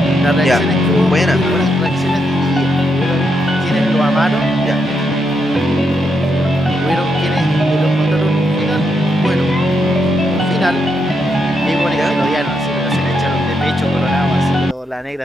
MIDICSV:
0, 0, Header, 1, 3, 480
1, 0, Start_track
1, 0, Key_signature, 3, "minor"
1, 0, Tempo, 460476
1, 39, Time_signature, 4, 2, 24, 8
1, 15333, End_track
2, 0, Start_track
2, 0, Title_t, "Clean electric guitar"
2, 0, Program_c, 0, 27
2, 20, Note_on_c, 0, 73, 82
2, 1423, Note_off_c, 0, 73, 0
2, 1939, Note_on_c, 0, 81, 98
2, 2173, Note_off_c, 0, 81, 0
2, 2177, Note_on_c, 0, 81, 106
2, 2292, Note_off_c, 0, 81, 0
2, 2292, Note_on_c, 0, 80, 106
2, 2670, Note_off_c, 0, 80, 0
2, 2674, Note_on_c, 0, 78, 89
2, 2905, Note_on_c, 0, 73, 87
2, 2920, Note_off_c, 0, 78, 0
2, 3143, Note_on_c, 0, 80, 97
2, 3156, Note_off_c, 0, 73, 0
2, 3622, Note_off_c, 0, 80, 0
2, 3626, Note_on_c, 0, 78, 77
2, 3865, Note_on_c, 0, 73, 84
2, 3876, Note_off_c, 0, 78, 0
2, 4116, Note_off_c, 0, 73, 0
2, 4124, Note_on_c, 0, 74, 82
2, 4337, Note_off_c, 0, 74, 0
2, 4350, Note_on_c, 0, 74, 79
2, 4598, Note_off_c, 0, 74, 0
2, 4605, Note_on_c, 0, 76, 82
2, 4822, Note_off_c, 0, 76, 0
2, 4858, Note_on_c, 0, 74, 70
2, 5524, Note_off_c, 0, 74, 0
2, 5799, Note_on_c, 0, 71, 82
2, 6018, Note_off_c, 0, 71, 0
2, 6023, Note_on_c, 0, 73, 92
2, 6492, Note_off_c, 0, 73, 0
2, 6497, Note_on_c, 0, 74, 84
2, 6724, Note_on_c, 0, 76, 96
2, 6752, Note_off_c, 0, 74, 0
2, 6937, Note_off_c, 0, 76, 0
2, 6942, Note_on_c, 0, 78, 92
2, 7188, Note_off_c, 0, 78, 0
2, 7192, Note_on_c, 0, 80, 96
2, 7448, Note_off_c, 0, 80, 0
2, 7452, Note_on_c, 0, 78, 81
2, 7683, Note_off_c, 0, 78, 0
2, 7687, Note_on_c, 0, 80, 99
2, 7926, Note_on_c, 0, 75, 83
2, 7948, Note_off_c, 0, 80, 0
2, 8162, Note_off_c, 0, 75, 0
2, 8166, Note_on_c, 0, 73, 77
2, 8413, Note_off_c, 0, 73, 0
2, 8417, Note_on_c, 0, 71, 75
2, 9104, Note_off_c, 0, 71, 0
2, 9641, Note_on_c, 0, 71, 78
2, 9885, Note_off_c, 0, 71, 0
2, 9889, Note_on_c, 0, 73, 76
2, 10375, Note_off_c, 0, 73, 0
2, 10379, Note_on_c, 0, 74, 83
2, 10613, Note_off_c, 0, 74, 0
2, 10619, Note_on_c, 0, 76, 78
2, 10834, Note_off_c, 0, 76, 0
2, 10838, Note_on_c, 0, 78, 80
2, 11083, Note_off_c, 0, 78, 0
2, 11098, Note_on_c, 0, 80, 94
2, 11329, Note_off_c, 0, 80, 0
2, 11333, Note_on_c, 0, 78, 89
2, 11570, Note_off_c, 0, 78, 0
2, 11571, Note_on_c, 0, 76, 89
2, 11809, Note_off_c, 0, 76, 0
2, 11827, Note_on_c, 0, 80, 98
2, 12055, Note_off_c, 0, 80, 0
2, 12059, Note_on_c, 0, 81, 92
2, 12283, Note_off_c, 0, 81, 0
2, 12295, Note_on_c, 0, 81, 87
2, 12963, Note_off_c, 0, 81, 0
2, 13468, Note_on_c, 0, 81, 111
2, 13707, Note_off_c, 0, 81, 0
2, 13711, Note_on_c, 0, 80, 100
2, 14183, Note_off_c, 0, 80, 0
2, 14187, Note_on_c, 0, 78, 86
2, 14430, Note_on_c, 0, 73, 78
2, 14437, Note_off_c, 0, 78, 0
2, 14677, Note_on_c, 0, 80, 97
2, 14679, Note_off_c, 0, 73, 0
2, 15155, Note_off_c, 0, 80, 0
2, 15159, Note_on_c, 0, 78, 81
2, 15333, Note_off_c, 0, 78, 0
2, 15333, End_track
3, 0, Start_track
3, 0, Title_t, "Distorted electric guitar"
3, 0, Program_c, 1, 30
3, 25, Note_on_c, 1, 42, 91
3, 42, Note_on_c, 1, 49, 98
3, 56, Note_on_c, 1, 54, 97
3, 493, Note_off_c, 1, 42, 0
3, 505, Note_on_c, 1, 42, 93
3, 511, Note_off_c, 1, 49, 0
3, 523, Note_off_c, 1, 54, 0
3, 524, Note_on_c, 1, 49, 106
3, 535, Note_on_c, 1, 54, 98
3, 722, Note_off_c, 1, 54, 0
3, 734, Note_on_c, 1, 54, 77
3, 754, Note_off_c, 1, 49, 0
3, 766, Note_on_c, 1, 49, 63
3, 963, Note_off_c, 1, 42, 0
3, 976, Note_on_c, 1, 42, 71
3, 983, Note_off_c, 1, 49, 0
3, 991, Note_off_c, 1, 54, 0
3, 995, Note_on_c, 1, 49, 83
3, 1003, Note_on_c, 1, 54, 88
3, 1447, Note_off_c, 1, 42, 0
3, 1460, Note_on_c, 1, 42, 85
3, 1464, Note_off_c, 1, 49, 0
3, 1476, Note_on_c, 1, 49, 86
3, 1477, Note_off_c, 1, 54, 0
3, 1490, Note_on_c, 1, 54, 95
3, 1693, Note_off_c, 1, 54, 0
3, 1705, Note_on_c, 1, 54, 74
3, 1723, Note_off_c, 1, 49, 0
3, 1735, Note_on_c, 1, 49, 64
3, 1931, Note_off_c, 1, 42, 0
3, 1934, Note_off_c, 1, 54, 0
3, 1949, Note_off_c, 1, 49, 0
3, 1952, Note_on_c, 1, 42, 82
3, 1973, Note_on_c, 1, 49, 89
3, 1983, Note_on_c, 1, 54, 98
3, 3131, Note_off_c, 1, 54, 0
3, 3136, Note_on_c, 1, 54, 71
3, 3137, Note_off_c, 1, 42, 0
3, 3139, Note_off_c, 1, 49, 0
3, 3152, Note_on_c, 1, 49, 75
3, 3172, Note_on_c, 1, 42, 58
3, 3367, Note_off_c, 1, 42, 0
3, 3377, Note_off_c, 1, 49, 0
3, 3379, Note_on_c, 1, 42, 71
3, 3400, Note_on_c, 1, 49, 81
3, 3405, Note_off_c, 1, 54, 0
3, 3409, Note_on_c, 1, 54, 78
3, 3851, Note_off_c, 1, 42, 0
3, 3852, Note_off_c, 1, 49, 0
3, 3856, Note_on_c, 1, 50, 82
3, 3866, Note_off_c, 1, 54, 0
3, 3871, Note_on_c, 1, 57, 99
3, 3888, Note_on_c, 1, 62, 98
3, 5047, Note_off_c, 1, 62, 0
3, 5050, Note_off_c, 1, 50, 0
3, 5057, Note_off_c, 1, 57, 0
3, 5060, Note_on_c, 1, 62, 91
3, 5082, Note_on_c, 1, 57, 76
3, 5097, Note_on_c, 1, 50, 61
3, 5292, Note_off_c, 1, 62, 0
3, 5294, Note_off_c, 1, 50, 0
3, 5303, Note_off_c, 1, 57, 0
3, 5306, Note_on_c, 1, 50, 80
3, 5326, Note_on_c, 1, 57, 78
3, 5336, Note_on_c, 1, 62, 86
3, 5775, Note_off_c, 1, 50, 0
3, 5776, Note_on_c, 1, 42, 99
3, 5785, Note_off_c, 1, 57, 0
3, 5790, Note_off_c, 1, 62, 0
3, 5797, Note_on_c, 1, 49, 91
3, 5813, Note_on_c, 1, 54, 95
3, 6970, Note_off_c, 1, 42, 0
3, 6971, Note_off_c, 1, 54, 0
3, 6975, Note_on_c, 1, 54, 77
3, 6981, Note_off_c, 1, 49, 0
3, 6993, Note_on_c, 1, 49, 80
3, 7007, Note_on_c, 1, 42, 61
3, 7203, Note_off_c, 1, 42, 0
3, 7216, Note_on_c, 1, 42, 77
3, 7219, Note_off_c, 1, 49, 0
3, 7233, Note_on_c, 1, 49, 92
3, 7244, Note_off_c, 1, 54, 0
3, 7248, Note_on_c, 1, 54, 90
3, 7690, Note_off_c, 1, 42, 0
3, 7696, Note_on_c, 1, 44, 88
3, 7699, Note_off_c, 1, 49, 0
3, 7719, Note_on_c, 1, 51, 92
3, 7727, Note_off_c, 1, 54, 0
3, 7733, Note_on_c, 1, 56, 91
3, 8890, Note_off_c, 1, 44, 0
3, 8893, Note_off_c, 1, 56, 0
3, 8902, Note_off_c, 1, 51, 0
3, 8905, Note_on_c, 1, 56, 80
3, 8925, Note_on_c, 1, 51, 63
3, 8939, Note_on_c, 1, 44, 68
3, 9135, Note_off_c, 1, 56, 0
3, 9145, Note_off_c, 1, 51, 0
3, 9147, Note_off_c, 1, 44, 0
3, 9160, Note_on_c, 1, 44, 72
3, 9180, Note_on_c, 1, 51, 75
3, 9197, Note_on_c, 1, 56, 80
3, 9616, Note_off_c, 1, 44, 0
3, 9620, Note_on_c, 1, 42, 79
3, 9633, Note_off_c, 1, 51, 0
3, 9641, Note_off_c, 1, 56, 0
3, 9641, Note_on_c, 1, 49, 86
3, 9662, Note_on_c, 1, 54, 98
3, 10813, Note_off_c, 1, 42, 0
3, 10823, Note_off_c, 1, 49, 0
3, 10824, Note_off_c, 1, 54, 0
3, 10828, Note_on_c, 1, 54, 80
3, 10850, Note_on_c, 1, 49, 77
3, 10863, Note_on_c, 1, 42, 70
3, 11054, Note_off_c, 1, 42, 0
3, 11066, Note_on_c, 1, 42, 81
3, 11067, Note_off_c, 1, 49, 0
3, 11082, Note_on_c, 1, 49, 77
3, 11094, Note_off_c, 1, 54, 0
3, 11098, Note_on_c, 1, 54, 87
3, 11536, Note_off_c, 1, 42, 0
3, 11543, Note_off_c, 1, 49, 0
3, 11555, Note_on_c, 1, 50, 83
3, 11566, Note_off_c, 1, 54, 0
3, 11570, Note_on_c, 1, 57, 93
3, 11587, Note_on_c, 1, 62, 101
3, 12733, Note_off_c, 1, 62, 0
3, 12740, Note_off_c, 1, 50, 0
3, 12745, Note_on_c, 1, 62, 78
3, 12747, Note_off_c, 1, 57, 0
3, 12765, Note_on_c, 1, 57, 71
3, 12782, Note_on_c, 1, 50, 60
3, 12975, Note_off_c, 1, 62, 0
3, 12982, Note_off_c, 1, 50, 0
3, 12985, Note_off_c, 1, 57, 0
3, 12994, Note_on_c, 1, 50, 72
3, 13016, Note_on_c, 1, 57, 82
3, 13022, Note_on_c, 1, 62, 80
3, 13459, Note_off_c, 1, 50, 0
3, 13464, Note_on_c, 1, 42, 88
3, 13470, Note_off_c, 1, 57, 0
3, 13474, Note_off_c, 1, 62, 0
3, 13480, Note_on_c, 1, 49, 92
3, 13494, Note_on_c, 1, 54, 107
3, 14654, Note_off_c, 1, 42, 0
3, 14658, Note_off_c, 1, 54, 0
3, 14662, Note_off_c, 1, 49, 0
3, 14662, Note_on_c, 1, 54, 85
3, 14679, Note_on_c, 1, 49, 68
3, 14695, Note_on_c, 1, 42, 74
3, 14880, Note_off_c, 1, 42, 0
3, 14893, Note_on_c, 1, 42, 76
3, 14902, Note_off_c, 1, 49, 0
3, 14915, Note_on_c, 1, 49, 90
3, 14924, Note_off_c, 1, 54, 0
3, 14929, Note_on_c, 1, 54, 88
3, 15333, Note_off_c, 1, 42, 0
3, 15333, Note_off_c, 1, 49, 0
3, 15333, Note_off_c, 1, 54, 0
3, 15333, End_track
0, 0, End_of_file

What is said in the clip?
Las reacciones que hubo, buena, hubieron buena. reacciones divididas. Hubieron quienes lo amaron, ya. ¿Mm? hubieron quienes lo encontraron un final bueno, un, un final, Y hay buenos ¿Ya? que lo odiaron así, pero se la echaron de pecho colorado así, pero la negra